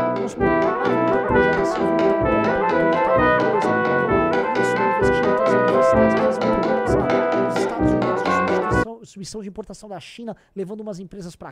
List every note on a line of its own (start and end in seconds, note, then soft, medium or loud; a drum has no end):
0.00 0.17 B1 medium
0.00 0.16 B3 medium
0.00 0.14 E4 loud
0.14 0.24 G3 medium
0.14 0.24 B3 soft
0.14 davul high medium
0.29 davul high soft
0.37 0.62 E2 medium
0.37 0.49 G3 medium
0.37 0.47 B3 soft
0.37 0.67 G4 loud
0.37 davul low medium
0.44 0.68 E4 medium
0.61 0.70 G3 medium
0.61 0.71 B3 medium
0.61 davul high medium
0.66 0.82 F#4 medium
0.66 0.77 A4 medium
0.76 0.89 B4 medium
0.80 1.09 B1 medium
0.80 0.93 G3 medium
0.80 0.92 G4 medium
0.85 0.94 B3 medium
0.85 1.14 A4 medium
0.85 davul high medium
0.91 1.13 E4 medium
0.98 davul high soft
1.07 1.17 G3 medium
1.07 1.17 B3 medium
1.07 davul high soft
1.12 1.26 G4 medium
1.12 1.25 B4 medium
1.20 1.25 D#5 medium
1.20 davul high soft
1.25 1.27 B4 medium
1.25 1.31 C5 medium
1.25 davul low medium
1.30 1.55 E2 medium
1.30 1.40 G3 medium
1.30 1.40 B3 medium
1.30 1.33 A4 medium
1.34 1.59 G4 medium
1.34 1.59 B4 loud
1.53 1.63 G3 medium
1.53 1.63 B3 medium
1.53 davul high medium
1.57 1.72 E4 medium
1.57 1.73 G4 medium
1.70 1.81 F#4 medium
1.70 1.81 A4 medium
1.75 2.02 E2 medium
1.75 1.86 G3 medium
1.75 1.87 B3 medium
1.75 2.24 E4 medium
1.75 2.23 G4 medium
1.75 davul high medium
1.88 davul high soft
1.99 2.10 G3 medium
1.99 2.10 B3 medium
1.99 davul high medium
2.11 davul high soft
2.21 2.49 A1 medium
2.21 2.32 C4 medium
2.21 2.49 A4 loud
2.21 davul low medium
2.25 2.34 E3 medium
2.25 2.51 E4 medium
2.44 2.57 E3 medium
2.44 2.56 C4 medium
2.44 2.63 B4 medium
2.44 davul high medium
2.50 2.64 G4 medium
2.61 2.73 A4 medium
2.61 2.73 C5 medium
2.69 2.95 E2 medium
2.69 2.80 E3 medium
2.69 2.79 C4 medium
2.69 2.97 E4 medium
2.69 2.95 B4 medium
2.69 davul high medium
2.83 davul high soft
2.93 3.03 E3 medium
2.93 3.02 C4 medium
2.93 3.11 A4 medium
2.93 3.09 C5 medium
2.93 davul high medium
3.05 3.17 E5 medium
3.05 davul high soft
3.09 3.17 C5 medium
3.15 3.41 B1 medium
3.15 3.26 D#3 medium
3.15 3.25 B3 medium
3.15 3.40 D#5 loud
3.15 davul low medium
3.20 3.43 B4 medium
3.38 3.48 D#3 medium
3.38 3.48 B3 soft
3.38 3.55 G4 medium
3.38 3.54 B4 medium
3.38 davul high medium
3.51 3.66 A4 medium
3.51 3.65 C5 medium
3.51 davul high soft
3.61 3.82 A1 medium
3.61 3.71 D#3 soft
3.61 3.72 B3 soft
3.61 4.09 F#4 medium
3.61 4.07 B4 medium
3.61 davul high medium
3.75 davul high soft
3.83 4.05 F#1 medium
3.83 3.94 D#3 soft
3.83 3.95 B3 soft
3.83 davul high medium
3.99 davul high soft
4.07 4.33 E2 medium
4.07 4.18 G3 medium
4.07 4.18 B3 medium
4.07 4.33 E4 medium
4.07 4.33 A4 loud
4.07 davul low medium
4.31 4.41 G3 medium
4.31 4.42 B3 medium
4.31 4.44 G4 medium
4.31 4.42 B4 medium
4.31 davul high medium
4.43 4.56 A4 medium
4.43 4.56 C5 medium
4.54 4.80 B1 medium
4.54 4.64 G3 medium
4.54 4.63 B3 medium
4.54 4.79 G4 medium
4.54 4.79 B4 medium
4.54 davul high medium
4.68 davul high soft
4.76 4.87 G3 medium
4.76 4.88 B3 soft
4.76 5.00 A4 medium
4.76 5.00 C5 medium
4.76 davul high medium
4.91 davul high soft
5.00 5.26 E2 medium
5.00 5.10 G3 medium
5.00 5.11 B3 medium
5.00 5.27 G4 medium
5.00 5.25 B4 loud
5.00 davul low medium
5.23 5.33 G3 medium
5.23 5.33 B3 medium
5.23 5.39 B4 medium
5.23 5.41 D#5 medium
5.23 davul high medium
5.38 5.50 C5 medium
5.38 5.51 E5 medium
5.46 5.72 B1 medium
5.46 5.56 G3 medium
5.46 5.56 B3 medium
5.46 5.71 B4 medium
5.46 5.72 D#5 medium
5.46 davul high medium
5.59 davul high soft
5.68 5.79 G3 medium
5.68 5.80 B3 medium
5.68 5.97 C5 medium
5.68 davul high medium
5.73 5.96 E5 medium
5.83 davul high soft
5.92 6.19 A1 medium
5.92 6.03 A3 medium
5.92 6.03 C4 medium
5.92 6.16 E4 medium
5.92 6.18 G4 loud
5.92 davul low medium
6.15 6.26 A3 medium
6.15 6.27 C4 medium
6.15 6.32 F#4 medium
6.15 6.20 G4 medium
6.15 6.21 B4 medium
6.15 davul high medium
6.19 6.35 A4 medium
6.31 6.41 G4 medium
6.31 6.40 B4 medium
6.39 6.65 B1 medium
6.39 6.51 A3 medium
6.39 6.50 C4 medium
6.39 6.67 E4 medium
6.39 6.67 A4 medium
6.39 davul high medium
6.53 davul high soft
6.63 6.74 A3 medium
6.63 6.74 C4 medium
6.63 6.89 G4 medium
6.63 6.89 B4 medium
6.63 davul high medium
6.77 davul high soft
6.84 7.10 E1 medium
6.84 6.96 B3 medium
6.84 6.97 B3 medium
6.84 6.97 E4 medium
6.84 davul low medium
6.89 6.98 G3 medium
6.95 7.03 D#4 soft
6.95 7.03 F#4 medium
7.00 7.56 B3 medium
7.00 7.56 E4 medium
7.00 davul high soft
7.09 7.20 G3 medium
7.09 7.19 B3 medium
7.09 davul high medium
7.23 davul high soft
7.32 7.58 B1 medium
7.32 7.43 G3 medium
7.32 7.43 B3 soft
7.32 davul high medium
7.46 davul high soft
7.56 7.66 G3 medium
7.56 7.65 B3 soft
7.56 davul high medium
7.70 davul high soft
7.77 8.04 B1 medium
7.77 8.03 D#4 medium
7.77 8.03 G4 medium
7.77 davul low medium
7.91 davul high soft
8.02 8.13 F#3 medium
8.02 8.11 D#4 soft
8.02 8.18 F#4 medium
8.02 8.17 A4 medium
8.02 davul high medium
8.16 8.25 G4 medium
8.16 8.25 B4 medium
8.16 davul high soft
8.25 8.50 F#2 medium
8.25 8.48 F#4 medium
8.25 8.50 C5 medium
8.25 davul high medium
8.40 davul high soft
8.47 8.59 F#3 medium
8.47 8.57 D#4 medium
8.47 8.60 G4 medium
8.47 8.61 B4 medium
8.47 davul high medium
8.62 8.72 F#4 medium
8.62 8.74 A4 medium
8.62 davul high soft
8.71 8.84 B1 medium
8.71 8.84 F#4 medium
8.71 8.84 B4 loud
8.71 davul low loud